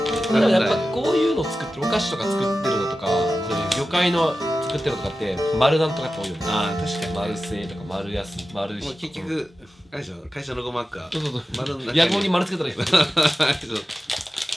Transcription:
0, 0, Header, 1, 2, 480
1, 0, Start_track
1, 0, Key_signature, -1, "major"
1, 0, Tempo, 755668
1, 667, Tempo, 800000
1, 1627, Tempo, 877193
1, 1628, Time_signature, 4, 2, 24, 8
1, 2587, Tempo, 963082
1, 3067, Tempo, 1043478
1, 3547, Tempo, 1075269
1, 6208, End_track
2, 0, Start_track
2, 0, Title_t, "Harpsichord"
2, 0, Program_c, 0, 6
2, 0, Note_on_c, 0, 50, 88
2, 0, Note_on_c, 0, 69, 95
2, 63, Note_on_c, 0, 58, 100
2, 94, Note_off_c, 0, 50, 0
2, 180, Note_off_c, 0, 58, 0
2, 182, Note_on_c, 0, 57, 104
2, 183, Note_on_c, 0, 48, 91
2, 332, Note_off_c, 0, 57, 0
2, 420, Note_on_c, 0, 64, 105
2, 572, Note_off_c, 0, 64, 0
2, 642, Note_off_c, 0, 69, 0
2, 652, Note_off_c, 0, 48, 0
2, 662, Note_on_c, 0, 62, 107
2, 664, Note_on_c, 0, 50, 94
2, 665, Note_on_c, 0, 77, 93
2, 809, Note_off_c, 0, 62, 0
2, 810, Note_off_c, 0, 50, 0
2, 898, Note_on_c, 0, 60, 100
2, 901, Note_on_c, 0, 52, 96
2, 1046, Note_off_c, 0, 60, 0
2, 1048, Note_off_c, 0, 52, 0
2, 1123, Note_off_c, 0, 77, 0
2, 1131, Note_on_c, 0, 53, 94
2, 1132, Note_on_c, 0, 74, 100
2, 1133, Note_on_c, 0, 58, 106
2, 1283, Note_off_c, 0, 53, 0
2, 1284, Note_off_c, 0, 58, 0
2, 1370, Note_on_c, 0, 60, 109
2, 1374, Note_on_c, 0, 55, 98
2, 1492, Note_on_c, 0, 62, 97
2, 1495, Note_off_c, 0, 60, 0
2, 1529, Note_off_c, 0, 55, 0
2, 1610, Note_off_c, 0, 74, 0
2, 1618, Note_off_c, 0, 62, 0
2, 1620, Note_on_c, 0, 48, 95
2, 1623, Note_on_c, 0, 67, 98
2, 1624, Note_on_c, 0, 76, 99
2, 1766, Note_off_c, 0, 48, 0
2, 1768, Note_off_c, 0, 67, 0
2, 1768, Note_off_c, 0, 76, 0
2, 1853, Note_on_c, 0, 65, 94
2, 1853, Note_on_c, 0, 77, 94
2, 1854, Note_on_c, 0, 50, 94
2, 1970, Note_off_c, 0, 65, 0
2, 1974, Note_on_c, 0, 64, 88
2, 2001, Note_off_c, 0, 77, 0
2, 2002, Note_off_c, 0, 50, 0
2, 2090, Note_off_c, 0, 64, 0
2, 2095, Note_on_c, 0, 52, 95
2, 2096, Note_on_c, 0, 62, 92
2, 2097, Note_on_c, 0, 79, 94
2, 2246, Note_off_c, 0, 52, 0
2, 2247, Note_off_c, 0, 62, 0
2, 2247, Note_off_c, 0, 79, 0
2, 2334, Note_on_c, 0, 60, 95
2, 2335, Note_on_c, 0, 53, 88
2, 2337, Note_on_c, 0, 81, 94
2, 2456, Note_off_c, 0, 60, 0
2, 2458, Note_on_c, 0, 62, 90
2, 2491, Note_off_c, 0, 53, 0
2, 2582, Note_off_c, 0, 62, 0
2, 2587, Note_on_c, 0, 48, 92
2, 2587, Note_on_c, 0, 64, 96
2, 2733, Note_off_c, 0, 64, 0
2, 2826, Note_on_c, 0, 60, 88
2, 3047, Note_off_c, 0, 81, 0
2, 3053, Note_off_c, 0, 48, 0
2, 3070, Note_on_c, 0, 50, 91
2, 3070, Note_on_c, 0, 79, 93
2, 3215, Note_off_c, 0, 50, 0
2, 3305, Note_on_c, 0, 52, 92
2, 3456, Note_off_c, 0, 52, 0
2, 3531, Note_off_c, 0, 60, 0
2, 3534, Note_off_c, 0, 79, 0
2, 3546, Note_on_c, 0, 53, 80
2, 3547, Note_on_c, 0, 60, 77
2, 3547, Note_on_c, 0, 72, 77
2, 3560, Note_on_c, 0, 65, 70
2, 3560, Note_on_c, 0, 69, 72
2, 5611, Note_off_c, 0, 53, 0
2, 5612, Note_off_c, 0, 60, 0
2, 5612, Note_off_c, 0, 72, 0
2, 5625, Note_off_c, 0, 65, 0
2, 5625, Note_off_c, 0, 69, 0
2, 6208, End_track
0, 0, End_of_file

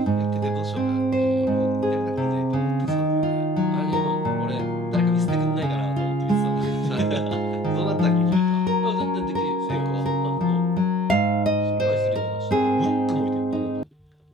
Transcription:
0, 0, Header, 1, 2, 480
1, 0, Start_track
1, 0, Tempo, 700935
1, 40, Time_signature, 4, 2, 24, 8
1, 2439, Tempo, 677966
1, 6279, Tempo, 698487
1, 9609, End_track
2, 0, Start_track
2, 0, Title_t, "Nylon-string guitar"
2, 0, Program_c, 0, 24
2, 41, Note_on_c, 0, 44, 57
2, 289, Note_on_c, 0, 68, 44
2, 524, Note_on_c, 0, 60, 51
2, 770, Note_on_c, 0, 72, 45
2, 998, Note_off_c, 0, 44, 0
2, 1006, Note_on_c, 0, 44, 53
2, 1242, Note_off_c, 0, 68, 0
2, 1250, Note_on_c, 0, 68, 47
2, 1486, Note_off_c, 0, 44, 0
2, 1488, Note_on_c, 0, 48, 51
2, 1728, Note_off_c, 0, 48, 0
2, 1735, Note_on_c, 0, 49, 54
2, 1937, Note_off_c, 0, 60, 0
2, 1938, Note_off_c, 0, 68, 0
2, 1940, Note_off_c, 0, 72, 0
2, 1968, Note_off_c, 0, 49, 0
2, 1971, Note_on_c, 0, 51, 64
2, 2211, Note_on_c, 0, 65, 49
2, 2441, Note_on_c, 0, 54, 57
2, 2698, Note_on_c, 0, 70, 51
2, 2927, Note_on_c, 0, 46, 60
2, 3160, Note_off_c, 0, 65, 0
2, 3169, Note_on_c, 0, 65, 52
2, 3408, Note_off_c, 0, 51, 0
2, 3410, Note_on_c, 0, 53, 53
2, 3652, Note_off_c, 0, 53, 0
2, 3656, Note_on_c, 0, 51, 57
2, 3866, Note_off_c, 0, 46, 0
2, 3867, Note_off_c, 0, 65, 0
2, 3872, Note_off_c, 0, 70, 0
2, 3894, Note_off_c, 0, 54, 0
2, 3895, Note_off_c, 0, 51, 0
2, 3897, Note_on_c, 0, 49, 63
2, 4140, Note_on_c, 0, 65, 51
2, 4372, Note_on_c, 0, 56, 54
2, 4612, Note_on_c, 0, 68, 47
2, 4848, Note_off_c, 0, 49, 0
2, 4853, Note_on_c, 0, 44, 58
2, 5084, Note_off_c, 0, 65, 0
2, 5093, Note_on_c, 0, 65, 48
2, 5330, Note_on_c, 0, 51, 52
2, 5563, Note_off_c, 0, 51, 0
2, 5573, Note_on_c, 0, 53, 58
2, 5768, Note_off_c, 0, 56, 0
2, 5773, Note_off_c, 0, 65, 0
2, 5798, Note_off_c, 0, 68, 0
2, 5800, Note_off_c, 0, 44, 0
2, 5804, Note_off_c, 0, 53, 0
2, 5808, Note_on_c, 0, 54, 65
2, 6053, Note_on_c, 0, 70, 55
2, 6290, Note_on_c, 0, 61, 52
2, 6523, Note_off_c, 0, 70, 0
2, 6531, Note_on_c, 0, 70, 48
2, 6767, Note_on_c, 0, 49, 54
2, 7007, Note_off_c, 0, 70, 0
2, 7015, Note_on_c, 0, 70, 54
2, 7251, Note_off_c, 0, 49, 0
2, 7255, Note_on_c, 0, 53, 47
2, 7494, Note_off_c, 0, 54, 0
2, 7497, Note_off_c, 0, 53, 0
2, 7502, Note_on_c, 0, 54, 52
2, 7711, Note_off_c, 0, 61, 0
2, 7713, Note_off_c, 0, 70, 0
2, 7731, Note_on_c, 0, 77, 95
2, 7740, Note_off_c, 0, 54, 0
2, 7741, Note_on_c, 0, 44, 66
2, 7974, Note_off_c, 0, 77, 0
2, 7978, Note_on_c, 0, 75, 84
2, 8212, Note_on_c, 0, 72, 80
2, 8453, Note_off_c, 0, 72, 0
2, 8458, Note_on_c, 0, 70, 78
2, 8695, Note_off_c, 0, 75, 0
2, 8699, Note_on_c, 0, 60, 59
2, 8706, Note_on_c, 0, 68, 69
2, 8932, Note_off_c, 0, 70, 0
2, 8935, Note_on_c, 0, 63, 44
2, 9391, Note_off_c, 0, 63, 0
2, 9399, Note_on_c, 0, 63, 46
2, 9609, Note_off_c, 0, 44, 0
2, 9609, Note_off_c, 0, 60, 0
2, 9609, Note_off_c, 0, 63, 0
2, 9609, Note_off_c, 0, 68, 0
2, 9609, End_track
0, 0, End_of_file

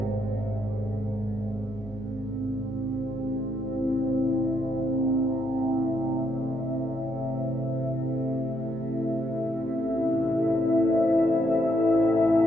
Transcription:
0, 0, Header, 1, 5, 480
1, 0, Start_track
1, 0, Key_signature, 0, "minor"
1, 0, Tempo, 500000
1, 11970, End_track
2, 0, Start_track
2, 0, Title_t, "Singing bowl"
2, 0, Program_c, 0, 14
2, 24, Note_on_c, 0, 69, 69
2, 11970, Note_off_c, 0, 69, 0
2, 11970, End_track
3, 0, Start_track
3, 0, Title_t, "Ambient pad"
3, 0, Program_c, 1, 92
3, 23, Note_on_c, 1, 60, 72
3, 1211, Note_on_c, 1, 64, 72
3, 2701, Note_on_c, 1, 69, 63
3, 3166, Note_on_c, 1, 76, 71
3, 11970, Note_off_c, 1, 60, 0
3, 11970, Note_off_c, 1, 64, 0
3, 11970, Note_off_c, 1, 69, 0
3, 11970, Note_off_c, 1, 76, 0
3, 11970, End_track
4, 0, Start_track
4, 0, Title_t, "Church bells"
4, 0, Program_c, 2, 14
4, 0, Note_on_c, 2, 44, 60
4, 1951, Note_off_c, 2, 44, 0
4, 11970, End_track
5, 0, Start_track
5, 0, Title_t, "Synth drone"
5, 0, Program_c, 3, 95
5, 47, Note_on_c, 3, 33, 84
5, 52, Note_on_c, 3, 48, 83
5, 11970, Note_off_c, 3, 33, 0
5, 11970, Note_off_c, 3, 48, 0
5, 11970, End_track
0, 0, End_of_file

